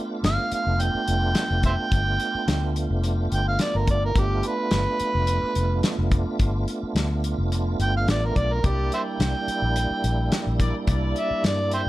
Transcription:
Already playing: A3 B3 D4 F4
0.23 G1 F5, snare, closed hi-hat
0.52 F5, muted fingered electric bass stroke, closed hi-hat
0.67 F1
0.80 G5, closed hi-hat
0.95 muted fingered electric bass stroke
1.08 F1, closed hi-hat
1.35 snare, closed hi-hat
1.51 F1
1.63 C5 E5 G5, kick, closed hi-hat
1.92 G1, kick, closed hi-hat
2.20 closed hi-hat
2.35 muted fingered electric bass stroke
2.48 D2, snare, closed hi-hat
2.76 closed hi-hat
2.90 F1
3.04 closed hi-hat
3.32 G1 G5, closed hi-hat
3.48 F5
3.59 D5, snare, closed hi-hat
3.75 G1 A#4
3.87 D5, kick, closed hi-hat
4.05 A#4
4.14 G1 A3 B3 D4 F4, kick, closed hi-hat
4.19 G4
4.43 B4, closed hi-hat
4.71 G1, snare, closed hi-hat
5.00 muted fingered electric bass stroke, closed hi-hat
5.15 F1
5.27 closed hi-hat
5.43 muted fingered electric bass stroke
5.55 F1, closed hi-hat
5.83 snare, closed hi-hat
5.99 F1
6.11 kick, closed hi-hat
6.39 G1, kick, closed hi-hat
6.68 closed hi-hat
6.83 muted fingered electric bass stroke
6.95 D2, snare, closed hi-hat
7.24 closed hi-hat
7.38 F1
7.52 closed hi-hat
7.79 G1 G5, closed hi-hat
7.97 F5
8.07 A1 D5, snare, closed hi-hat
8.25 A#4
8.36 B1 D5, kick, closed hi-hat
8.53 A#4
8.62 C2 G3 A#3 D4 E4 G4 A#4 D5, kick, closed hi-hat
8.92 C5 E5 G5, closed hi-hat
9.20 C2, snare, closed hi-hat
9.48 muted fingered electric bass stroke, closed hi-hat
9.62 A#1
9.76 closed hi-hat
9.90 muted fingered electric bass stroke
10.04 A#1, closed hi-hat
10.32 snare, closed hi-hat
10.47 A#1
10.59 E4 A#4 D5, kick, closed hi-hat
10.87 C2 E4 A#4 D5, kick, closed hi-hat
11.16 E5, closed hi-hat
11.31 muted fingered electric bass stroke
11.44 G2 D5, snare, closed hi-hat
11.71 C5 E5 G5, closed hi-hat

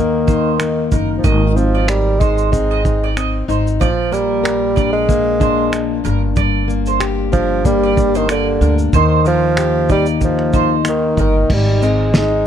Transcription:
Already playing: D#2 D#3 A#3 D#4 A#4
0.27 D#4 C5, kick, shaker
0.60 A#3, finger snap, shaker
0.92 F#1 D#4 A#4, kick, shaker
1.18 F3
1.24 G#1 D#3 D#5, kick, shaker
1.56 F3 C4, shaker
1.75 D5
1.88 G3 A#4, finger snap, shaker
2.20 G#3 D#4 C5, kick, shaker
2.38 shaker
2.52 G#3 C4, kick, shaker
2.71 D#5
2.85 D#4, kick, shaker
3.04 D5
3.17 C4 D#5, finger snap, shaker
3.48 G#1 D#4 C5, shaker
3.67 shaker
3.80 A#1 A#2 F3 D5, kick, shaker
4.12 G3 A#3 A#4, shaker
4.44 A#4, finger snap, shaker
4.76 D4 D5, kick, shaker
4.93 G#3
5.09 A#3, kick, shaker
5.40 D4 C5, kick, shaker
5.72 A#3, finger snap, shaker
6.04 G1 G2 A#4, shaker
6.36 G2 D5, kick, shaker
6.68 A#3, shaker
6.86 C5, shaker
7.00 G4, finger snap, shaker
7.32 F3 D4 A#4, kick, shaker
7.65 G3 A#3, kick, shaker
7.83 D5
7.96 D4, kick, shaker
8.15 D#3 C5, shaker
8.29 D3 A#3 D5, finger snap, shaker
8.61 D2 D4 A#4, shaker
8.79 shaker
8.93 D#2 D#3 C5, kick, shaker
9.25 F3 A#3 A#4, shaker
9.57 G4, finger snap, shaker
9.89 G3 D#4 D5, kick, shaker
10.06 shaker
10.21 F3 A#3, kick, shaker
10.39 finger snap
10.53 D#4 C5, kick, shaker
10.85 D#3 A#3, finger snap, shaker
11.17 G1 D#3 D#4 A#4, kick, shaker
11.50 G#1 G3, kick, crash
11.82 G#3 C4 A#4, shaker
12.14 G#3 D#4, snare, shaker

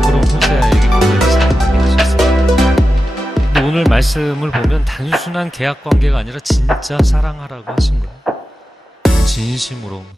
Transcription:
Already playing: G1 G3 B3 F#4 A4 D5
0.03 A5, closed hi-hat
0.23 kick, closed hi-hat
0.26 closed hi-hat
0.29 closed hi-hat
0.42 G5, clap, closed hi-hat
0.62 A5, closed hi-hat
0.72 G1 G3 B3 F#4 A4 F#5, kick, closed hi-hat
0.82 closed hi-hat
0.92 D6
1.01 G2 G3 B3 F#4 A4 F#5, closed hi-hat
1.21 C2 G3 C4 E4 B4 E5, closed hi-hat
1.41 clap, closed hi-hat
1.50 kick, closed hi-hat
1.60 G5, closed hi-hat
1.80 closed hi-hat
1.83 closed hi-hat
1.86 closed hi-hat
1.99 E5, clap, closed hi-hat
2.19 C2 G3 C4 E4 B4 D5 E5, closed hi-hat
2.29 closed hi-hat
2.39 closed hi-hat
2.48 B4
2.58 C2 G3 C4 E4 B4 G5, closed hi-hat
2.78 kick, closed hi-hat
2.97 closed hi-hat
3.07 closed hi-hat
3.17 closed hi-hat
3.37 kick, closed hi-hat
3.40 closed hi-hat
3.43 closed hi-hat
3.56 clap, closed hi-hat
3.76 closed hi-hat
3.86 kick, closed hi-hat
3.95 closed hi-hat
4.15 closed hi-hat
4.35 closed hi-hat
4.54 clap, closed hi-hat
4.64 kick, closed hi-hat
4.74 closed hi-hat
4.93 closed hi-hat
4.97 closed hi-hat
5.00 closed hi-hat
5.13 clap, closed hi-hat
5.33 closed hi-hat
5.43 closed hi-hat
5.52 closed hi-hat
5.72 closed hi-hat
5.91 kick
6.11 closed hi-hat
6.21 closed hi-hat
6.31 closed hi-hat
6.50 kick, closed hi-hat
6.54 closed hi-hat
6.57 closed hi-hat
6.70 clap, closed hi-hat
6.89 closed hi-hat
6.99 kick
7.09 closed hi-hat
7.29 closed hi-hat
7.48 closed hi-hat
7.68 clap, closed hi-hat
7.78 kick
7.88 closed hi-hat
8.07 closed hi-hat
8.10 closed hi-hat
8.14 closed hi-hat
8.27 clap, closed hi-hat
8.46 closed hi-hat
8.56 closed hi-hat
8.66 closed hi-hat
8.86 closed hi-hat
9.05 D2 F#3 D4 E4 A4 C#5, kick, crash

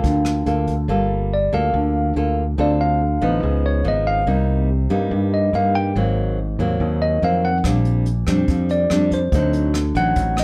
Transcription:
Already playing: A#3 F4 A4 G5
0.03 D2 D3, kick, closed hi-hat
0.25 cross-stick, closed hi-hat
0.46 D2 A#3 F4 A4, closed hi-hat
0.67 kick, closed hi-hat
0.88 G1 G3 A#3 F4 A4
1.34 D5
1.53 D2 A#3 F4 A4 F5
1.74 D2 D3
2.16 D2 A#3 F4 A4
2.58 D2 D3 C4 F4 A4 D5
2.81 F5
3.21 A1 F3 B3 D#4
3.43 C#2 C#3
3.66 C#5
3.84 G#1 F3 B3 D#4 D#5
4.07 F5
4.26 C2 C3 G3 A#3 D#4
4.90 G2 G3 A#3 D#4
5.11 G2
5.34 D#5
5.53 G2 G3 A#3 D#4 F5
5.75 G5
5.95 G#1 G#2 F#3 A#3 C4
6.59 D#2 F#3 A#3 C4
6.80 D#2 D#3
7.02 D#5
7.22 F2 F#3 A#3 C4 F5
7.45 F#5
7.64 A#1 A#2 G3 C4 D4, kick, cross-stick, closed hi-hat
7.85 closed hi-hat
8.06 closed hi-hat
8.27 F2 G3 C4 D4, kick, cross-stick, closed hi-hat
8.48 F2 F3, kick, closed hi-hat
8.69 D5, closed hi-hat
8.90 F2 G3 C4 D4, cross-stick, closed hi-hat
9.11 C5, kick, closed hi-hat
9.32 D2 D3 F#3 C4 D#4, kick, closed hi-hat
9.53 closed hi-hat
9.74 cross-stick, closed hi-hat
9.95 A1 F#3 C4 D#4 F#5, kick, closed hi-hat
10.16 A1, kick, closed hi-hat
10.37 D#5, cross-stick, closed hi-hat

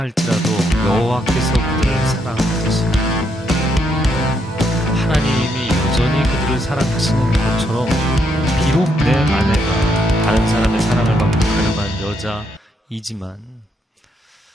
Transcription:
0.17 snare
0.31 snare
0.45 snare
0.59 snare
0.71 A1 A2 A3 E4 B4, kick, open hi-hat
1.00 muted overdriven electric guitar stroke, muted picked electric bass stroke
1.27 C2 C3, snare, open hi-hat
1.55 D#2 D#3, kick
1.83 C2 C3, kick, open hi-hat
2.38 A1 A2, snare, open hi-hat
2.54 snare
2.66 A1 A2
2.94 A1 A2, kick, open hi-hat
3.22 muted picked electric bass stroke, muted overdriven electric guitar stroke
3.49 C2 C3, snare, open hi-hat
3.77 D#2 D#3, kick
4.04 C2 C3, kick, open hi-hat
4.59 A1 A2, snare, open hi-hat
4.74 snare
4.87 A1 A2
5.15 A1 A2, kick, crash
5.44 muted picked electric bass stroke, muted overdriven electric guitar stroke
5.70 C2 C3, snare, open hi-hat
5.97 D#2 D#3, kick
6.25 C2 C3, kick, open hi-hat
6.80 A1 A2, snare, open hi-hat
7.07 A1 A2
7.33 A1 A2, kick, open hi-hat
7.62 muted overdriven electric guitar stroke, muted picked electric bass stroke
7.88 C2 C3, snare, open hi-hat
8.17 D#2 D#3, kick
8.43 C2 C3, snare
8.61 snare
8.73 high tom
8.86 high tom
8.99 D2 D3, mid tom
9.14 mid tom
9.27 G2 G3, floor tom
9.41 floor tom
9.53 A1 A2 E3 A3 B4, kick, crash
9.57 A3 E4
9.82 kick, crash
9.96 crash
10.09 kick, crash
10.23 crash
10.36 kick, crash
10.51 crash
10.64 kick, crash
10.79 snare
10.92 high tom
11.06 mid tom
11.20 mid tom
11.33 floor tom
11.40 A1 A2 E3 A3 E4 B4, kick, snare, crash

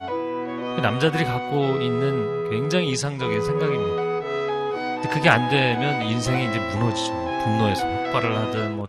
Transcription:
0.08 B2 B3 E4 B4
0.47 C#5
0.60 B3 F#4 D#5
1.11 B3 F#4 F#5
1.63 E3 B3 G#4 E5
3.18 E3 B3 A4 B4
3.24 G#4
3.57 C#5
3.71 D#5
3.98 F#5
4.22 C#3 B3 A4 E5
4.26 G#4
4.48 G#5
4.73 B2 B3 D#4 F#5
4.98 A5
5.25 G#5
5.75 B3 D#4 F#5
6.01 D#5
6.25 A2 C4 E4 E5
6.34 F#5
6.41 E5
6.76 C4 E4 A5
7.28 C3 G#5
7.78 B2 B3 E4 F#5
8.05 E5
8.31 D#5
8.57 E5

